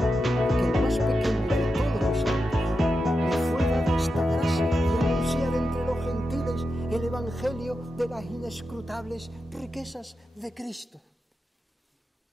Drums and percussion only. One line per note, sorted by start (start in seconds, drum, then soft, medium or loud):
0.00 open hi-hat medium
0.12 open hi-hat soft
0.24 snare loud
0.24 clap medium
0.24 open hi-hat loud
0.49 kick loud
0.49 open hi-hat medium
0.62 open hi-hat medium
0.74 kick loud
0.74 open hi-hat medium
1.00 open hi-hat medium
1.25 snare loud
1.25 clap medium
1.25 open hi-hat medium
1.50 kick medium
1.50 open hi-hat medium
1.63 snare soft
1.75 kick medium
1.75 open hi-hat loud
2.01 kick medium
2.01 open hi-hat medium
2.14 open hi-hat medium
2.26 snare loud
2.26 clap medium
2.26 open hi-hat medium
2.52 kick medium
2.52 open hi-hat medium
2.65 open hi-hat medium
2.79 kick loud
2.79 open hi-hat medium
3.05 open hi-hat medium
3.32 snare loud
3.32 clap medium
3.32 open hi-hat medium
3.59 kick medium
3.59 open hi-hat medium
3.73 snare soft
3.86 kick medium
3.86 open hi-hat medium
3.86 high tom medium
4.01 high tom medium
4.15 open hi-hat medium
4.15 mid tom medium
4.29 open hi-hat medium
4.29 mid tom medium
4.43 mid tom medium
4.43 open hi-hat medium
4.57 mid tom medium
4.71 floor tom loud
4.71 open hi-hat medium
4.86 floor tom loud
4.86 open hi-hat medium
5.01 kick loud
5.01 crash medium